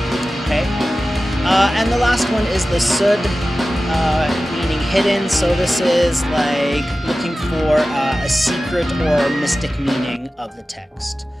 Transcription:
Already playing: overdriven electric guitar A#2 D3 F3 A#3 D4 A#4
0.03 snare
0.11 overdriven electric guitar A#2 D3 F3 A#3 D4 A#4, snare, crash
0.28 overdriven electric guitar A#2 D3 F3 A#3 D4, crash
0.32 overdriven electric guitar A#4
0.46 overdriven electric guitar G#2 D#3 G#3 C4, transistor combo organ C4 D#4 G#4, kick, crash
0.50 overdriven electric guitar D#4 G#4
0.64 overdriven electric guitar G#2 D#3 G#3 C4 D#4, kick, crash
0.68 overdriven electric guitar G#4
0.77 transistor combo organ C4 D#4 G#4, snare, crash
0.82 overdriven electric guitar G#2 D#3 G#3 C4 D#4 G#4
0.98 overdriven electric guitar G#2 D#3 G#3 C4 D#4 G#4, kick, crash
1.15 overdriven electric guitar G#2 D#3 G#3 C4 D#4 G#4, transistor combo organ C4 D#4 G#4, kick, crash
1.32 overdriven electric guitar G#2 D#3 G#3 C4 D#4, kick, crash
1.37 overdriven electric guitar G#4
1.42 snare
1.50 overdriven electric guitar G#2 D#3 G#3 C4 D#4 G#4, transistor combo organ C4 D#4 F4, snare, crash
1.67 overdriven electric guitar G#2 D#3 G#3 C4 D#4 G#4, crash
1.83 overdriven electric guitar A#2 D3, transistor combo organ D4 F4 A#4, kick, crash
1.87 overdriven electric guitar A#3 D4 F4
2.02 overdriven electric guitar A#2 D3 A#3 D4 F4, kick, crash
2.18 overdriven electric guitar A#2 D3 A#3 D4, transistor combo organ D4 F4 C5, snare, crash
2.22 overdriven electric guitar F4
2.38 overdriven electric guitar A#2 D3 A#3 D4 F4, kick, crash
2.55 overdriven electric guitar A#2 D3 A#3 D4 F4, transistor combo organ D4 F4 A#4, kick, crash
2.73 overdriven electric guitar A#2 D3 A#3 D4 F4, kick, crash
2.82 snare
2.88 overdriven electric guitar A#2 D3, transistor combo organ D4 F4 A#4, snare, crash
2.92 overdriven electric guitar A#3 D4 F4
3.06 overdriven electric guitar F2 C3 F3 A3 C4 F4, transistor combo organ C4 F4 A4, crash
3.24 overdriven electric guitar F2 C3 F3 A3 C4 F4, kick, crash
3.40 overdriven electric guitar F2 C3 F3 A3 C4 F4, kick, crash
3.59 overdriven electric guitar F2 C3 F3 A3 C4 F4, snare, crash
3.63 transistor combo organ C4 F4 A4
3.75 overdriven electric guitar F2 C3 F3 A3 C4 F4, kick, crash
3.92 overdriven electric guitar F2 C3 F3 A3 C4 F4, transistor combo organ C4 F4, kick, crash
3.96 transistor combo organ A4
4.09 overdriven electric guitar F2 C3 F3 A3 C4 F4, kick, crash
4.27 overdriven electric guitar F2 C3 F3 A3 C4 F4, transistor combo organ C4 F4 A4, snare, crash
4.45 overdriven electric guitar F2 C3 F3 A3 C4 F4, crash
4.61 overdriven electric guitar A#2 D3 A#3 D4 F4, transistor combo organ D4 F4 A#4, kick, crash
4.79 overdriven electric guitar A#2 D3 A#3 D4 F4, kick, crash
4.96 overdriven electric guitar A#2 D3 A#3 D4 F4, transistor combo organ D4 F4, snare, crash
5.01 transistor combo organ A#4
5.14 overdriven electric guitar A#2 D3 A#3 D4 F4, transistor combo organ A#5, crash
5.27 overdriven electric guitar D#3, transistor combo organ D#4 G4 G5 A5
5.31 overdriven electric guitar A#3 D#4 G4, transistor combo organ A#4, kick, crash
5.50 overdriven electric guitar D#3 A#3 D#4 G4, kick, crash
5.66 overdriven electric guitar D#3 A#3 D#4 G4, transistor combo organ D#4 G4 A4 D#5, snare
5.83 overdriven electric guitar D#3 A#3 D#4 G4, snare
6.01 overdriven electric guitar F2 C3 F3, kick, crash
6.20 lead electric guitar A4 C5, kick
6.37 overdriven electric guitar A#2 F3 A#3, lead electric guitar C5 D#5, snare, crash
6.56 lead electric guitar G#4 F5
6.72 overdriven electric guitar F2 C3, lead electric guitar F5, kick, crash
6.90 kick
7.06 overdriven electric guitar D3 A3 D4, snare, crash
7.24 overdriven electric guitar F2 C3
7.41 overdriven electric guitar F2 C3 F3, kick, crash
7.51 snare
7.60 kick
7.76 overdriven electric guitar A#2 F3 A#3, lead electric guitar C5, snare, crash
7.96 lead electric guitar D#5
8.12 overdriven electric guitar F2 C3, kick, crash
8.30 kick
8.46 overdriven electric guitar D3 A3 D4, lead electric guitar G#5, snare, crash
8.64 overdriven electric guitar F2 C3, lead electric guitar F5
8.82 overdriven electric guitar F2 C3 F3, kick, crash
8.86 lead electric guitar D#5
9.00 lead electric guitar G#5, kick
9.16 overdriven electric guitar A#2 F3 A#3, lead electric guitar A#5, snare, crash
9.52 overdriven electric guitar F2 C3, kick, crash
9.70 kick
9.87 overdriven electric guitar D3 A3 D4, snare, crash
10.05 overdriven electric guitar F2 C3

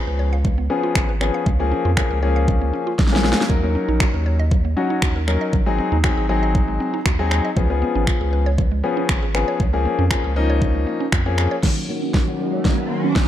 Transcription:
Already playing: grand piano F3 B3 C#4 G#4
0.07 sub bass C#2, synth arpeggio sound B4
0.19 synth arpeggio sound C#5
0.33 synth arpeggio sound F5
0.45 synth arpeggio sound G#3, kick
0.58 synth arpeggio sound B3
0.70 grand piano F3 B3 C#4 G#4, synth arpeggio sound C#4
0.83 synth arpeggio sound F4
0.95 sub bass G#1, synth arpeggio sound G#4, finger snap, kick
1.09 synth arpeggio sound B4
1.21 grand piano F3 B3 C#4 G#4, synth arpeggio sound C#5, finger snap
1.34 synth arpeggio sound F5
1.46 sub bass C#2, synth arpeggio sound G#3, kick
1.60 grand piano F3 A#3 C#4 G#4, synth arpeggio sound A#3
1.72 synth arpeggio sound C#4
1.85 sub bass F2, synth arpeggio sound F4
1.97 grand piano F3 A#3 C#4 G#4, synth arpeggio sound G#4, finger snap, kick
2.11 sub bass C#2, synth arpeggio sound A#4
2.22 grand piano F3 A#3 C#4 G#4, synth arpeggio sound C#5
2.36 synth arpeggio sound F5
2.48 synth arpeggio sound G#3, kick
2.62 synth arpeggio sound A#3
2.73 synth arpeggio sound C#4
2.87 synth arpeggio sound F4
2.99 sub bass A#1, synth arpeggio sound G#4, kick, snare
3.07 snare
3.12 grand piano F3 A#3 C#4 G#4, synth arpeggio sound A#4, snare
3.24 synth arpeggio sound C#5, snare
3.33 snare
3.38 synth arpeggio sound F5, snare
3.49 sub bass D#2, grand piano F#3 C#4 D#4 A#4, synth arpeggio sound F#3, kick
3.63 grand piano F#3 C#4 D#4 A#4, synth arpeggio sound A#3
3.75 synth arpeggio sound C#4
3.88 sub bass A#1, synth arpeggio sound D#4
4.00 synth arpeggio sound F#4, finger snap, kick
4.14 sub bass D#2, synth arpeggio sound A#4
4.26 synth arpeggio sound C#5
4.39 synth arpeggio sound D#5
4.51 synth arpeggio sound F#3, kick
4.65 synth arpeggio sound A#3
4.76 grand piano F#3 C#4 D#4 F#4, synth arpeggio sound C#4
4.90 synth arpeggio sound D#4
5.02 sub bass D#2, synth arpeggio sound F#4, finger snap, kick
5.16 synth arpeggio sound A#4
5.27 grand piano F#3 C#4 D#4 A#4, synth arpeggio sound C#5, finger snap
5.41 synth arpeggio sound D#5
5.53 sub bass G#1, synth arpeggio sound F#3, kick
5.66 grand piano F#3 C4 D#4 G#4, synth arpeggio sound G#3
5.78 synth arpeggio sound C4
5.92 sub bass D#2, synth arpeggio sound D#4
6.04 grand piano F#3 C4 D#4 G#4, synth arpeggio sound F#4, finger snap, kick
6.17 sub bass G#1, synth arpeggio sound G#4
6.29 grand piano F#3 C4 D#4 G#4, synth arpeggio sound C5
6.43 synth arpeggio sound D#5
6.55 synth arpeggio sound F#3, kick
6.68 synth arpeggio sound G#3
6.80 synth arpeggio sound C4
6.94 synth arpeggio sound D#4
7.06 sub bass D#2, synth arpeggio sound F#4, finger snap, kick
7.19 grand piano F#3 C4 D#4 G#4, synth arpeggio sound G#4
7.31 synth arpeggio sound C5, finger snap
7.45 synth arpeggio sound D#5
7.56 sub bass C#2, grand piano F3 B3 C#4 G#4, synth arpeggio sound F3, kick
7.70 grand piano F3 B3 C#4 G#4, synth arpeggio sound G#3
7.82 synth arpeggio sound B3
7.95 sub bass G#1, synth arpeggio sound C#4
8.07 synth arpeggio sound F4, finger snap, kick
8.21 sub bass C#2, synth arpeggio sound G#4
8.33 synth arpeggio sound B4
8.46 synth arpeggio sound C#5
8.58 synth arpeggio sound F3, kick
8.72 synth arpeggio sound G#3
8.83 grand piano F3 B3 C#4 G#4, synth arpeggio sound B3
8.97 synth arpeggio sound C#4
9.09 sub bass G#1, synth arpeggio sound F4, finger snap, kick
9.23 synth arpeggio sound G#4
9.34 grand piano F3 B3 C#4 G#4, synth arpeggio sound B4, finger snap
9.48 synth arpeggio sound C#5
9.60 sub bass C#2, synth arpeggio sound F3, kick
9.73 grand piano F3 A#3 C#4 G#4, synth arpeggio sound G#3
9.85 synth arpeggio sound A#3
9.99 sub bass F2, synth arpeggio sound C#4
10.11 grand piano F3 A#3 C#4 G#4, synth arpeggio sound F4, finger snap, kick
10.24 sub bass C#2, synth arpeggio sound G#4
10.36 grand piano F3 A#3 C#4 D#4, synth arpeggio sound A#4
10.50 synth arpeggio sound C#5
10.61 synth arpeggio sound F3, kick
10.75 synth arpeggio sound G#3
10.87 synth arpeggio sound A#3
11.00 synth arpeggio sound C#4
11.12 sub bass F2, synth arpeggio sound F4, finger snap, kick
11.26 grand piano F3 A#3 C#4 G#4, synth arpeggio sound G#4
11.38 synth arpeggio sound A#4, finger snap
11.51 synth arpeggio sound C#5
11.63 grand piano D#3 A#3 C#4 F#4, synth arpeggio sound D#3, analog synth pad D#3 F#3 A#3 C#4 F#4, kick, snare, crash, riser
11.77 synth arpeggio sound F#3
11.88 grand piano D#3 A#3 C#4 F#4, synth arpeggio sound A#3
12.02 synth arpeggio sound C#4
12.14 synth arpeggio sound D#4, kick, snare
12.27 grand piano D#3 A#3 C#4 F#4, synth arpeggio sound F#4
12.39 synth arpeggio sound A#4
12.53 synth arpeggio sound C#5
12.65 synth arpeggio sound D#3, kick, snare
12.78 synth arpeggio sound F#3
12.90 synth arpeggio sound A#3
13.04 synth arpeggio sound C#4
13.16 kick, snare

